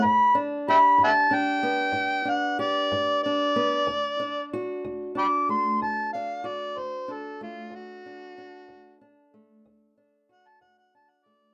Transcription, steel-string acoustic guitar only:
\new Staff \with { instrumentName = "Steel-string acoustic guitar" } { \time 12/8 \key d \major \tempo 4. = 62 << { r8 d'8 g'4 d'8 b4 d'8 g'4 d'8 b8 | r8 d'8 fis'4 d'8 a4 d'8 fis'4 d'8 a8 | r8 d'8 d'4 d'8 a4 d'8 fis'4 d'8 a8 | } \\ { g,4 r8 g,4 r8 g,4 r8 g,4 r8 | d,4 r8 d,4 r8 d,4 r8 d,4 r8 | d,4 r8 d,4 r8 d,4 r8 d,4 r8 | } >> }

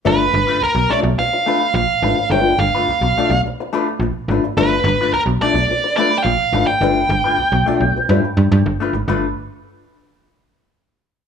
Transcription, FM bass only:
\new Staff \with { instrumentName = "FM bass" } { \clef bass \time 4/4 \key g \mixolydian \tempo 4 = 106 g,,8 g,,16 r16 b,,16 b,,16 r16 b,,16 r4 bes,,16 r16 aes,,16 r16 | g,,8 g,,16 r16 b,,16 b,,16 r16 b,,16 r4 bes,,16 r16 aes,,16 r16 | g,,8 g,,16 r16 b,,16 b,,16 r16 b,,16 r4 bes,,16 r16 aes,,16 r16 | g,,8 g,,16 r16 b,,16 b,,16 r16 b,,16 r16 g,16 r16 g,16 g,16 g,,16 r16 aes,,16 |
g,,8 r2. r8 | }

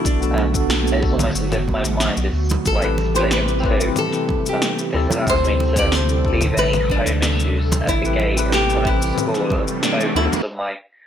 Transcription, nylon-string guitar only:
\new Staff \with { instrumentName = "Nylon-string guitar" } { \time 4/4 \key a \dorian \tempo 4 = 92 d'2. r4 | a'8. c''16 b'4 a'8. g'8 r8. | c''8. d''16 c''4 b'8 d'4. | e'4 g'8 e'4. d'8 e'8 | }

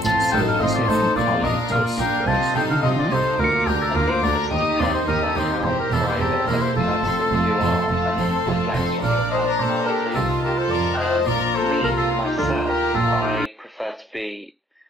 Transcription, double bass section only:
\new Staff \with { instrumentName = "Double bass section" } { \clef bass \time 4/4 \key bes \major \tempo 4 = 107 a,,8 a,,8 a,,8 a,,8 bes,,8 bes,,8 bes,,8 bes,,8 | c,8 c,8 c,8 c,8 d,8 d,8 d,8 d,8 | ees,8 ees,8 ees,8 ees,8 e,,8 e,,8 e,,8 e,,8 | f,,8 f,,8 f,,8 f,,8 f,,8 f,,8 f,,8 f,,8 |
bes,,4 bes,4 c,4 f,4 | bes,,4 c,4 d,4 bes,,4 | }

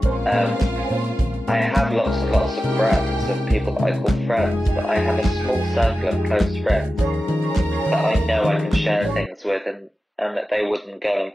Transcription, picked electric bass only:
\new Staff \with { instrumentName = "Picked electric bass" } { \clef bass \time 4/4 \key f \minor \tempo 4 = 104 bes,,8 bes,8 bes,,8 bes,8 bes,,8 bes,8 bes,8 c,8~ | c,8 c8 c,8 c8 c,8 c8 c8 f,,8~ | f,,8 f,8 f,,8 f,8 f,,8 f,8 f,8 d,8 | ees,8 ees8 ees,8 ees8 ees,8 ees8 ees8 a,,8 | }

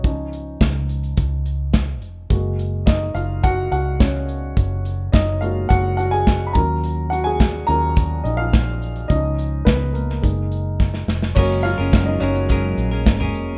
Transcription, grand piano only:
<<
  \new Staff \with { instrumentName = "Grand piano" } { \time 4/4 \key fis \major \tempo 4 = 106 << { r1 | r4 dis''8 eis''8 fis''8 fis''8 cis''8. r16 | r4 dis''8 eis''8 fis''8 fis''16 gis''8~ gis''32 b''32 ais''8~ | ais''8 fis''16 gis''8. ais''4 dis''16 eis''4~ eis''16 |
dis''4 b'8 ais'4. r4 | cis''8 eis''8. dis''16 cis''2 r8 | } \\ { r1 | r4 dis'8 eis'8 fis'8 fis'8 cis'8. r16 | r4 dis'8 eis'8 fis'8 fis'16 gis'8. ais'8~ | ais'8 fis'16 gis'8. ais'4 dis'16 eis'4~ eis'16 |
r4 b8 ais4. r4 | cis'8 eis'8. dis'16 cis'2 r8 | } >> }
  \new Staff \with { instrumentName = "Grand piano" } { \time 4/4 \key fis \major <eis cis' dis'>1 | <gis ais fis'>1 | r4. <gis ais fis'>2 <fis cis' eis'>8~ | <fis cis' eis'>4. <fis cis' eis'>8 r2 |
<eis cis' dis'>4. r8 <gis ais dis'>2 | <gis ais fis'>4. r2 r8 | }
>>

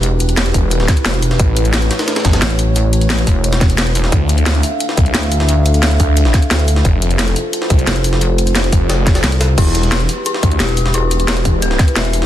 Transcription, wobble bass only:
\new Staff \with { instrumentName = "Wobble bass" } { \clef bass \time 4/4 \key e \phrygian \tempo 4 = 176 e,,4. r4. e,,4 | r2. a,,4~ | a,,4. e,,2~ e,,8 | r2. d,4~ |
d,4. r4. d,4 | r2. f,,4~ | f,,4. r4. c,4 | r2. e,,4~ |
e,,4. r4. e,,4 | }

